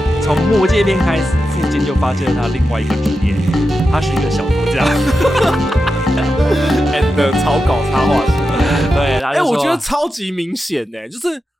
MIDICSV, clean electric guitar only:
0, 0, Header, 1, 2, 480
1, 0, Start_track
1, 0, Key_signature, -2, "minor"
1, 0, Tempo, 316289
1, 80, Time_signature, 4, 2, 24, 8
1, 13954, End_track
2, 0, Start_track
2, 0, Title_t, "Clean electric guitar"
2, 0, Program_c, 0, 27
2, 560, Note_on_c, 0, 60, 78
2, 566, Note_on_c, 0, 65, 71
2, 575, Note_on_c, 0, 69, 84
2, 897, Note_off_c, 0, 60, 0
2, 901, Note_off_c, 0, 65, 0
2, 903, Note_off_c, 0, 69, 0
2, 1516, Note_on_c, 0, 60, 82
2, 1524, Note_on_c, 0, 65, 74
2, 1533, Note_on_c, 0, 67, 93
2, 1856, Note_off_c, 0, 60, 0
2, 1860, Note_off_c, 0, 65, 0
2, 1862, Note_off_c, 0, 67, 0
2, 2474, Note_on_c, 0, 62, 76
2, 2481, Note_on_c, 0, 66, 67
2, 2486, Note_on_c, 0, 69, 89
2, 2815, Note_off_c, 0, 62, 0
2, 2818, Note_off_c, 0, 66, 0
2, 2821, Note_off_c, 0, 69, 0
2, 3438, Note_on_c, 0, 62, 79
2, 3448, Note_on_c, 0, 66, 74
2, 3453, Note_on_c, 0, 69, 94
2, 3778, Note_off_c, 0, 62, 0
2, 3779, Note_off_c, 0, 66, 0
2, 3784, Note_off_c, 0, 69, 0
2, 4399, Note_on_c, 0, 62, 78
2, 4408, Note_on_c, 0, 66, 66
2, 4413, Note_on_c, 0, 72, 86
2, 4738, Note_off_c, 0, 62, 0
2, 4740, Note_off_c, 0, 66, 0
2, 4744, Note_off_c, 0, 72, 0
2, 5361, Note_on_c, 0, 62, 82
2, 5369, Note_on_c, 0, 66, 72
2, 5378, Note_on_c, 0, 69, 86
2, 5698, Note_off_c, 0, 62, 0
2, 5703, Note_off_c, 0, 66, 0
2, 5705, Note_off_c, 0, 69, 0
2, 6315, Note_on_c, 0, 62, 68
2, 6323, Note_on_c, 0, 67, 59
2, 6331, Note_on_c, 0, 70, 74
2, 6655, Note_off_c, 0, 62, 0
2, 6660, Note_off_c, 0, 67, 0
2, 6661, Note_off_c, 0, 70, 0
2, 7282, Note_on_c, 0, 62, 68
2, 7289, Note_on_c, 0, 67, 64
2, 7303, Note_on_c, 0, 70, 72
2, 7619, Note_off_c, 0, 62, 0
2, 7624, Note_off_c, 0, 67, 0
2, 7627, Note_off_c, 0, 70, 0
2, 8240, Note_on_c, 0, 60, 82
2, 8248, Note_on_c, 0, 65, 76
2, 8251, Note_on_c, 0, 69, 89
2, 8578, Note_off_c, 0, 60, 0
2, 8581, Note_off_c, 0, 65, 0
2, 8583, Note_off_c, 0, 69, 0
2, 9198, Note_on_c, 0, 60, 88
2, 9205, Note_on_c, 0, 65, 75
2, 9208, Note_on_c, 0, 69, 89
2, 9537, Note_off_c, 0, 60, 0
2, 9539, Note_off_c, 0, 65, 0
2, 9542, Note_off_c, 0, 69, 0
2, 10165, Note_on_c, 0, 62, 66
2, 10171, Note_on_c, 0, 66, 64
2, 10177, Note_on_c, 0, 69, 69
2, 10500, Note_off_c, 0, 62, 0
2, 10503, Note_off_c, 0, 66, 0
2, 10506, Note_off_c, 0, 69, 0
2, 11116, Note_on_c, 0, 62, 70
2, 11128, Note_on_c, 0, 66, 66
2, 11131, Note_on_c, 0, 69, 78
2, 11457, Note_off_c, 0, 62, 0
2, 11459, Note_off_c, 0, 66, 0
2, 11463, Note_off_c, 0, 69, 0
2, 12075, Note_on_c, 0, 62, 63
2, 12080, Note_on_c, 0, 67, 58
2, 12089, Note_on_c, 0, 70, 75
2, 12415, Note_off_c, 0, 62, 0
2, 12418, Note_off_c, 0, 67, 0
2, 12421, Note_off_c, 0, 70, 0
2, 13029, Note_on_c, 0, 62, 82
2, 13042, Note_on_c, 0, 70, 92
2, 13043, Note_on_c, 0, 67, 74
2, 13373, Note_off_c, 0, 62, 0
2, 13376, Note_off_c, 0, 67, 0
2, 13378, Note_off_c, 0, 70, 0
2, 13954, End_track
0, 0, End_of_file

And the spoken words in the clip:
从魔界篇开始，富坚就发现了他另外一个职业，嗯，他是一个小说家，and 草稿插画师。对，哎、欸，我觉得超级明显呢，就是。